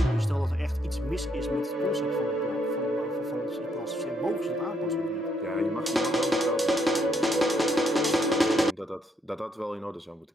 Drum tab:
HH |----------------|----------------|----------------|----------------|
SD |----------------|----------------|----------------|----------------|

HH |o-o-o-o-o-o-o-o-|o-o-o-o-o-o-o-o-|
SD |-o-o-o---o-o---o|-o-o-o-o-o-oooo-|